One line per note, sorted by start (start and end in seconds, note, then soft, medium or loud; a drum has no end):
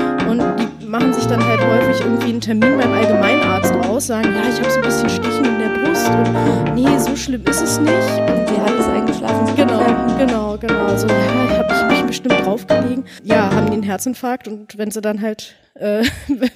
0.00 0.15 D2 medium
0.00 0.24 C4 medium
0.00 0.25 D4 medium
0.00 0.25 F4 medium
0.00 0.40 F4 medium
0.00 0.25 G#4 loud
0.00 high conga soft
0.00 high timbale medium
0.00 maracas soft
0.18 1.14 D#2 medium
0.18 high bongo medium
0.18 low bongo medium
0.18 high conga medium
0.18 high timbale medium
0.18 low timbale medium
0.18 maracas soft
0.39 0.46 C4 medium
0.39 0.47 D4 medium
0.39 0.47 F4 medium
0.39 0.48 G#4 loud
0.39 high conga medium
0.39 maracas medium
0.50 0.60 C4 medium
0.50 0.60 D4 medium
0.50 0.61 F4 medium
0.50 0.61 G#4 medium
0.60 high bongo medium
0.60 high conga soft
0.60 high timbale medium
0.60 maracas medium
0.80 high conga soft
0.80 maracas soft
1.00 1.40 A4 medium
1.00 high bongo medium
1.00 high conga loud
1.00 high timbale medium
1.00 maracas soft
1.10 1.46 A#3 medium
1.10 1.46 C4 medium
1.10 1.47 F4 medium
1.10 1.47 G4 medium
1.19 1.76 A#1 medium
1.19 maracas medium
1.39 1.60 D5 loud
1.39 high bongo medium
1.39 high conga soft
1.39 high timbale medium
1.39 maracas medium
1.59 1.89 A#3 medium
1.59 1.89 C4 medium
1.59 1.89 F4 medium
1.59 1.90 A4 medium
1.59 2.03 C5 loud
1.59 high conga soft
1.59 high timbale medium
1.59 maracas soft
1.81 2.76 A1 medium
1.81 high bongo medium
1.81 low bongo medium
1.81 high conga medium
1.81 low timbale medium
1.81 maracas soft
2.00 2.21 A#3 medium
2.00 2.22 C4 medium
2.00 2.22 F4 medium
2.00 2.22 G4 medium
2.00 2.22 A#4 medium
2.00 high conga soft
2.00 high timbale medium
2.00 maracas medium
2.21 high bongo medium
2.21 high conga soft
2.21 high timbale medium
2.21 maracas medium
2.41 high bongo soft
2.41 high conga soft
2.41 maracas soft
2.61 2.78 C5 medium
2.61 high bongo soft
2.61 high conga medium
2.61 high timbale medium
2.61 maracas soft
2.71 2.79 A3 medium
2.71 2.79 C4 medium
2.71 2.79 D#4 medium
2.71 2.80 G4 medium
2.76 2.84 C#5 medium
2.81 3.38 G#1 medium
2.81 3.02 A3 medium
2.81 3.02 C4 medium
2.81 3.02 D#4 medium
2.81 3.03 G4 medium
2.81 3.05 D5 loud
2.81 high bongo soft
2.81 high conga soft
2.81 high timbale medium
2.81 maracas medium
3.02 3.23 D#5 loud
3.02 high bongo medium
3.02 high conga soft
3.02 maracas loud
3.11 3.47 A#3 medium
3.11 3.48 C4 medium
3.11 3.48 D#4 medium
3.11 3.48 F#4 medium
3.23 3.61 D5 loud
3.23 high bongo soft
3.23 high conga soft
3.23 high timbale medium
3.23 maracas soft
3.42 4.37 G1 medium
3.42 high bongo medium
3.42 low bongo medium
3.42 high conga medium
3.42 high timbale medium
3.42 low timbale medium
3.42 maracas soft
3.62 3.70 A#3 medium
3.62 3.70 C4 medium
3.62 3.70 D#4 medium
3.62 3.71 F#4 medium
3.62 3.82 C5 medium
3.62 high conga medium
3.62 maracas medium
3.73 3.83 A#3 medium
3.73 3.83 C4 medium
3.73 3.83 D#4 medium
3.73 3.84 F#4 medium
3.83 high bongo medium
3.83 high timbale medium
3.83 maracas medium
4.03 high conga soft
4.03 maracas soft
4.23 4.64 G4 medium
4.23 high bongo medium
4.23 high conga medium
4.23 high timbale loud
4.23 maracas soft
4.34 4.69 A#3 medium
4.34 4.69 D4 medium
4.34 4.70 F4 medium
4.34 4.70 A4 medium
4.43 5.00 D2 loud
4.43 high conga soft
4.43 maracas medium
4.63 4.81 C5 loud
4.63 high bongo medium
4.63 high conga soft
4.63 high timbale medium
4.63 maracas medium
4.82 5.12 A#3 medium
4.82 5.12 D4 medium
4.82 5.13 F4 medium
4.82 5.13 G4 medium
4.82 5.24 A#4 medium
4.82 high conga soft
4.82 high timbale medium
4.82 maracas soft
5.03 5.99 G1 medium
5.03 high bongo medium
5.03 low bongo medium
5.03 high conga medium
5.03 maracas soft
5.22 5.74 A#3 medium
5.22 5.74 D4 medium
5.22 5.74 F4 medium
5.22 5.42 A4 medium
5.22 5.75 A4 medium
5.22 high conga soft
5.22 high timbale medium
5.22 maracas medium
5.43 6.61 G4 medium
5.43 high bongo medium
5.43 high conga soft
5.43 high timbale medium
5.43 maracas medium
5.64 high bongo soft
5.64 high conga soft
5.64 maracas soft
5.84 high bongo medium
5.84 high conga medium
5.84 high timbale medium
5.84 maracas soft
5.94 6.01 A#3 medium
5.94 6.02 D4 medium
5.94 6.02 F4 medium
5.94 6.02 G4 medium
6.04 6.62 A#1 medium
6.04 6.26 A#3 medium
6.04 6.26 D4 medium
6.04 6.26 F4 medium
6.04 6.27 A4 loud
6.04 high bongo soft
6.04 high conga soft
6.04 high timbale medium
6.04 maracas medium
6.25 high bongo medium
6.25 high conga soft
6.25 maracas medium
6.34 6.70 A#3 medium
6.34 6.70 D4 medium
6.34 6.71 F4 medium
6.34 6.71 A4 loud
6.45 high bongo soft
6.45 high conga medium
6.45 high timbale medium
6.45 maracas soft
6.59 low conga medium
6.65 7.60 C2 medium
6.65 high bongo medium
6.65 low bongo medium
6.65 maracas soft
6.84 6.92 A#3 medium
6.84 6.92 D4 medium
6.84 6.93 F4 medium
6.84 6.93 A4 medium
6.84 high bongo medium
6.84 low conga medium
6.84 low timbale loud
6.84 maracas medium
6.95 7.06 A#3 medium
6.95 7.06 D4 medium
6.95 7.06 F4 medium
6.95 7.06 A4 medium
7.00 low bongo medium
7.06 high bongo medium
7.06 high conga soft
7.06 high timbale medium
7.06 maracas medium
7.27 high conga soft
7.27 maracas soft
7.47 7.84 A#4 medium
7.47 high bongo medium
7.47 high conga medium
7.47 high timbale medium
7.47 maracas soft
7.56 7.77 A#3 medium
7.56 7.78 D4 medium
7.56 7.78 D#4 medium
7.56 7.78 G4 medium
7.66 8.23 A1 medium
7.66 high conga soft
7.66 maracas medium
7.86 8.29 A3 medium
7.86 8.29 C4 medium
7.86 8.29 D#4 medium
7.86 8.30 G4 medium
7.86 8.10 C5 medium
7.86 high bongo medium
7.86 high conga soft
7.86 high timbale medium
7.86 maracas loud
8.07 8.48 D#5 medium
8.07 high conga soft
8.07 high timbale medium
8.07 maracas soft
8.26 9.21 D2 medium
8.26 high bongo medium
8.26 low bongo medium
8.26 high conga medium
8.26 low timbale medium
8.26 maracas soft
8.46 8.54 A3 medium
8.46 8.54 C4 medium
8.46 8.54 D#4 medium
8.46 8.55 G4 medium
8.46 high conga soft
8.46 high timbale medium
8.46 maracas medium
8.56 8.67 A3 medium
8.56 8.67 C4 medium
8.56 8.67 D#4 medium
8.56 8.68 G4 medium
8.67 9.06 A4 medium
8.67 high bongo medium
8.67 high conga soft
8.67 high timbale medium
8.67 maracas medium
8.78 9.13 A3 medium
8.78 9.13 C4 medium
8.78 9.13 D4 medium
8.78 9.13 F#4 medium
8.87 high bongo soft
8.87 high conga soft
8.87 maracas soft
9.07 high bongo medium
9.07 high conga medium
9.07 high timbale medium
9.07 maracas soft
9.27 9.84 G#1 medium
9.27 9.48 A3 medium
9.27 9.48 C4 medium
9.27 9.48 D4 medium
9.27 9.49 A4 medium
9.27 high bongo soft
9.27 high conga soft
9.27 high timbale medium
9.27 maracas medium
9.47 high bongo medium
9.47 high conga soft
9.47 maracas medium
9.57 9.71 A#3 medium
9.57 9.72 C4 medium
9.57 9.72 D#4 medium
9.57 9.73 F#4 medium
9.68 high bongo soft
9.68 high conga soft
9.68 high timbale medium
9.68 maracas soft
9.78 10.28 A#3 medium
9.78 10.29 C4 medium
9.78 10.29 D#4 medium
9.78 10.29 F#4 loud
9.88 10.83 C2 medium
9.88 high bongo medium
9.88 low bongo medium
9.88 high conga medium
9.88 high timbale medium
9.88 low timbale medium
9.88 maracas soft
10.08 high conga medium
10.08 maracas medium
10.28 high bongo medium
10.28 high conga soft
10.28 high timbale medium
10.28 maracas medium
10.48 high conga soft
10.48 maracas soft
10.69 11.06 A#4 medium
10.69 high bongo medium
10.69 high conga medium
10.69 high timbale medium
10.69 maracas soft
10.78 11.00 A#3 medium
10.78 11.00 D4 medium
10.78 11.00 D#4 medium
10.78 11.00 G4 medium
10.88 11.45 A1 medium
10.88 high conga soft
10.88 maracas medium
11.08 11.51 A3 medium
11.08 11.51 C4 medium
11.08 11.51 D#4 medium
11.08 11.52 G4 medium
11.08 11.30 C5 medium
11.08 high bongo medium
11.08 high conga soft
11.08 high timbale medium
11.08 maracas medium
11.29 11.49 D5 medium
11.29 high conga soft
11.29 high timbale medium
11.29 maracas soft
11.49 11.86 D2 medium
11.49 11.68 D#5 medium
11.49 high bongo medium
11.49 low bongo medium
11.49 high conga medium
11.49 maracas soft
11.68 11.76 A3 medium
11.68 11.76 C4 medium
11.68 11.76 D#4 medium
11.68 11.77 G4 medium
11.68 11.89 F5 loud
11.68 high conga soft
11.68 high timbale medium
11.68 maracas medium
11.78 11.89 A3 medium
11.78 11.88 C4 medium
11.78 11.90 D#4 medium
11.78 11.90 G4 medium
11.89 12.04 D2 medium
11.89 12.02 C4 medium
11.89 12.03 D4 medium
11.89 12.02 F#4 medium
11.89 12.00 D5 medium
11.89 low bongo medium
11.89 high conga medium
11.89 high timbale loud
11.89 maracas medium
12.29 12.45 D2 medium
12.29 12.43 C4 medium
12.29 12.43 D4 medium
12.29 12.43 F#4 medium
12.29 12.40 D5 medium
12.29 low bongo medium
12.29 high conga medium
12.29 high timbale loud
12.29 maracas medium
12.69 12.84 G#1 medium
12.69 12.83 G#3 medium
12.69 12.83 C4 medium
12.69 12.83 D#4 medium
12.69 12.80 D#5 medium
12.69 low bongo medium
12.69 high conga medium
12.69 high timbale medium
12.69 maracas loud
13.29 13.45 G#1 medium
13.29 13.43 G#3 medium
13.29 13.43 C4 medium
13.29 13.43 D#4 medium
13.29 13.40 D#5 medium
13.29 low bongo medium
13.29 high conga medium
13.29 high timbale medium
13.29 maracas loud
13.50 13.69 G1 medium
13.50 13.69 A#3 medium
13.50 13.70 D4 medium
13.50 13.69 F4 medium
13.50 13.69 A4 medium
13.50 13.69 A#4 medium
13.50 low bongo medium
13.50 low conga medium
13.50 low timbale medium
13.50 maracas loud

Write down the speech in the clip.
und die machen sich dann halt häufig irgendwie einen Termin beim Allgemeinarzt aus, sagen, ja, ich habe so ein bisschen Stechen in der Brust und nee, so schlimm ist es nicht und, und die Hand äh, ist eingeschlafen so Genau, ungefähr. Hm. genau, genau. So ja, ich habe mich, mich bestimmt draufgelegen. Ja, haben die einen Herzinfarkt und wenn sie dann halt äh,